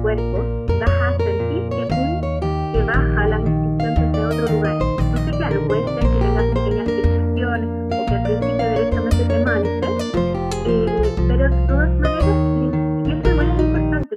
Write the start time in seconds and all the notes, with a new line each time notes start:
Already playing: A#1 A#2
0.18 A#4
0.35 A#2
0.68 F2 A#4
0.87 F2 A#2 C#5
1.20 A#4
1.39 A#2
1.71 C#5
1.90 D#2 D#3 F5
2.23 C#5
2.41 D#3 G4
2.74 A#1 A#3
2.94 A#1 D#3
3.28 A#3
3.46 D#3
3.80 F5
3.96 D#2 D#3
4.14 D5
4.30 A#4 D#5
4.47 D#3 F5
4.65 D#5
4.80 A#1 C5
4.98 A#1 D#3 D5
5.16 D#5
5.33 D5
5.50 D3 A#4
5.70 C5
5.83 C3
5.87 D5
6.01 A#1 A#3 C5
6.21 G4
6.39 A#4
6.52 A#3 C5
6.71 A#4
6.86 F2 D4 A#4
7.03 F2 A#3
7.36 F5
7.55 A#3
7.90 A#4 F5
8.07 A#1 A#3
8.25 D5
8.41 D4 C#5
8.59 A#3 F5
8.76 C#5
8.92 F2 D4 C5
9.11 F2 A#3 D5
9.30 C#5
9.46 D4 D5
9.63 A#3 A#4
9.83 C5
9.96 D4 D5
10.13 F1 F3 F4 C5
10.35 G4
10.51 G#4
10.65 F3 C5
10.87 G#4
10.97 C2
11.03 A4
11.17 C2 F3
11.52 F5
11.69 F3
12.04 C5 D#5
12.20 D#2 D#3 C#5
12.73 D#3
13.05 A#1 A#3
13.23 A#1 D#3 A#4
13.41 F4
13.57 G3 D#4
13.75 D#3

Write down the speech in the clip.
cuerpo, vas a sentir que pum, que baja la menstruación desde otro lugar. Mm. Entonces, claro, puede ser que tengas pequeñas filtraciones o que al principio directamente te manches, eh, pero de todas maneras, y eso igual es importante,